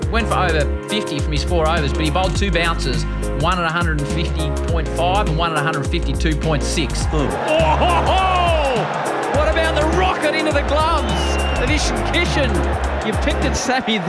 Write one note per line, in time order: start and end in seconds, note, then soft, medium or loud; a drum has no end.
0.00 0.46 C#2 loud
0.00 9.30 C#3 medium
0.00 9.30 G#3 medium
0.00 4.64 C4 medium
0.00 0.16 D#4 medium
0.00 0.16 F4 medium
0.00 4.64 F4 medium
0.00 0.16 G#4 medium
0.00 0.16 A#4 loud
0.00 kick loud
0.00 closed hi-hat medium
0.00 shaker soft
0.20 0.87 D#4 loud
0.20 0.87 F4 medium
0.20 0.87 G#4 medium
0.20 0.87 C5 loud
0.20 closed hi-hat soft
0.31 shaker loud
0.49 0.75 C#2 medium
0.49 snare soft
0.49 closed hi-hat medium
0.49 shaker medium
0.60 closed hi-hat medium
0.60 shaker soft
0.89 1.90 D#4 loud
0.89 1.90 F4 medium
0.89 1.90 G#4 medium
0.89 1.90 C5 loud
0.89 shaker loud
1.07 cross-stick soft
1.07 closed hi-hat medium
1.07 shaker medium
1.19 kick loud
1.19 closed hi-hat medium
1.19 shaker soft
1.36 1.75 C#2 loud
1.36 closed hi-hat soft
1.47 kick medium
1.47 shaker loud
1.65 closed hi-hat medium
1.65 shaker medium
1.77 2.21 C#2 loud
1.77 snare loud
1.77 closed hi-hat medium
1.77 shaker soft
1.95 2.08 D#4 medium
1.95 2.08 F4 medium
1.95 2.08 G#4 medium
1.95 2.08 C5 medium
1.95 closed hi-hat soft
2.06 shaker loud
2.24 2.63 G#1 loud
2.24 closed hi-hat medium
2.24 shaker medium
2.27 closed hi-hat soft
2.29 closed hi-hat soft
2.32 kick loud
2.32 closed hi-hat soft
2.35 closed hi-hat medium
2.35 shaker soft
2.44 closed hi-hat soft
2.48 closed hi-hat soft
2.53 2.66 D#4 medium
2.53 2.66 F4 medium
2.53 2.66 G#4 medium
2.53 2.66 C5 loud
2.53 closed hi-hat soft
2.64 3.50 G#1 loud
2.64 shaker medium
2.82 closed hi-hat medium
2.82 shaker medium
2.93 snare loud
2.93 closed hi-hat medium
2.93 shaker soft
3.23 3.41 D#4 medium
3.23 3.41 F4 medium
3.23 3.41 G#4 medium
3.23 3.41 C5 medium
3.23 shaker medium
3.40 kick medium
3.40 cross-stick soft
3.40 closed hi-hat medium
3.40 shaker medium
3.52 closed hi-hat medium
3.52 shaker soft
3.70 closed hi-hat soft
3.81 kick loud
3.81 shaker medium
3.99 4.23 D#4 loud
3.99 4.23 F4 medium
3.99 4.23 G#4 medium
3.99 4.23 C5 loud
3.99 closed hi-hat medium
3.99 shaker medium
4.09 4.66 C#2 loud
4.09 snare loud
4.09 closed hi-hat medium
4.09 shaker soft
4.28 snare soft
4.28 closed hi-hat soft
4.39 4.82 C#4 loud
4.39 4.82 F4 medium
4.39 4.82 G#4 medium
4.39 4.82 D#5 loud
4.39 shaker loud
4.56 cross-stick medium
4.56 closed hi-hat medium
4.56 shaker medium
4.68 5.12 A#1 loud
4.68 9.30 A#3 medium
4.68 kick loud
4.68 closed hi-hat medium
4.68 shaker soft
4.86 5.53 C#4 loud
4.86 5.53 F4 medium
4.86 5.53 G#4 medium
4.86 5.53 C5 loud
4.86 closed hi-hat soft
4.97 shaker medium
5.15 5.41 A#1 medium
5.15 snare soft
5.15 closed hi-hat soft
5.15 shaker medium
5.26 snare loud
5.26 closed hi-hat medium
5.26 shaker soft
5.56 6.56 C#4 loud
5.56 6.57 F4 medium
5.56 6.56 G#4 medium
5.56 6.56 C5 loud
5.56 shaker loud
5.73 cross-stick soft
5.73 closed hi-hat medium
5.73 shaker soft
5.85 kick loud
5.85 closed hi-hat medium
5.85 shaker soft
6.02 6.41 A#1 loud
6.02 closed hi-hat soft
6.14 kick medium
6.14 shaker medium
6.31 closed hi-hat medium
6.31 shaker soft
6.43 6.87 A#1 loud
6.43 snare loud
6.43 closed hi-hat medium
6.43 shaker soft
6.61 6.74 C#4 medium
6.61 6.74 F4 medium
6.61 6.74 G#4 medium
6.61 6.74 C5 medium
6.61 closed hi-hat soft
6.72 shaker loud
6.90 7.29 G#1 loud
6.90 closed hi-hat soft
6.90 shaker medium
7.01 kick loud
7.01 closed hi-hat medium
7.01 shaker soft
7.19 7.32 C#4 medium
7.19 7.32 F4 medium
7.19 7.32 G#4 medium
7.19 7.32 C5 loud
7.19 closed hi-hat soft
7.30 shaker medium
7.48 closed hi-hat soft
7.48 shaker medium
7.59 8.45 C#2 loud
7.59 snare loud
7.59 closed hi-hat medium
7.59 shaker soft
7.89 8.07 C#4 medium
7.89 8.07 F4 medium
7.89 8.07 G#4 medium
7.89 8.07 C5 loud
7.89 shaker medium
8.06 kick medium
8.06 cross-stick soft
8.06 closed hi-hat medium
8.06 shaker soft
8.18 closed hi-hat medium
8.18 shaker soft
8.36 closed hi-hat soft
8.47 kick loud
8.47 shaker loud
8.65 closed hi-hat medium
8.65 shaker medium
8.76 snare loud
8.76 closed hi-hat medium
8.76 shaker soft
8.94 snare soft
8.94 closed hi-hat soft
9.05 9.48 D#4 medium
9.05 9.48 F4 medium
9.05 9.48 G#4 medium
9.05 9.48 A#4 loud
9.05 shaker medium
9.23 cross-stick medium
9.23 closed hi-hat medium
9.23 shaker medium
9.34 9.78 C#2 loud
9.34 13.57 C#3 medium
9.34 13.57 G#3 medium
9.34 13.57 C4 medium
9.34 13.57 F4 medium
9.34 kick loud
9.34 closed hi-hat medium
9.34 shaker soft
9.52 10.19 D#4 loud
9.52 10.19 F4 medium
9.52 10.19 G#4 medium
9.52 10.19 C5 loud
9.52 closed hi-hat soft
9.64 shaker loud
9.81 10.07 C#2 loud
9.81 snare soft
9.81 closed hi-hat medium
9.81 shaker soft
9.93 snare loud
9.93 closed hi-hat medium
9.93 shaker soft
10.22 11.22 D#4 loud
10.22 11.22 F4 medium
10.22 11.22 G#4 medium
10.22 11.22 C5 loud
10.22 shaker loud
10.39 cross-stick soft
10.39 closed hi-hat medium
10.39 shaker soft
10.51 kick loud
10.51 closed hi-hat medium
10.51 shaker soft
10.68 11.07 C#2 loud
10.68 closed hi-hat soft
10.80 kick medium
10.80 shaker medium
10.98 closed hi-hat medium
10.98 shaker medium
11.09 11.53 C#2 loud
11.09 snare loud
11.09 closed hi-hat medium
11.09 shaker soft
11.27 11.40 D#4 medium
11.27 11.40 F4 medium
11.27 11.40 G#4 medium
11.27 11.40 C5 medium
11.27 closed hi-hat soft
11.39 shaker loud
11.56 11.95 G#1 loud
11.56 closed hi-hat medium
11.56 shaker soft
11.67 kick loud
11.67 closed hi-hat medium
11.67 shaker soft
11.85 11.98 D#4 medium
11.85 11.98 F4 medium
11.85 11.98 G#4 medium
11.85 11.98 C5 loud
11.85 closed hi-hat soft
11.96 12.11 G#1 loud
11.96 shaker medium
12.14 12.40 C#2 medium
12.14 closed hi-hat medium
12.14 shaker medium
12.26 snare loud
12.26 closed hi-hat medium
12.26 shaker soft
12.43 12.53 C#2 loud
12.43 closed hi-hat soft
12.49 closed hi-hat soft
12.55 12.99 C#2 loud
12.55 12.73 D#4 medium
12.55 12.73 F4 medium
12.55 12.73 G#4 medium
12.55 12.73 C5 loud
12.55 closed hi-hat soft
12.55 shaker medium
12.64 closed hi-hat soft
12.72 kick medium
12.72 cross-stick soft
12.72 shaker medium
12.84 closed hi-hat medium
12.84 shaker soft
13.02 closed hi-hat soft
13.13 kick loud
13.13 shaker medium
13.30 13.57 C#2 loud
13.30 13.55 D#4 loud
13.30 13.55 F4 medium
13.30 13.55 G#4 medium
13.30 13.55 C5 loud
13.30 closed hi-hat medium
13.30 shaker medium
13.42 snare loud
13.42 closed hi-hat medium
13.42 high tom medium
13.42 shaker soft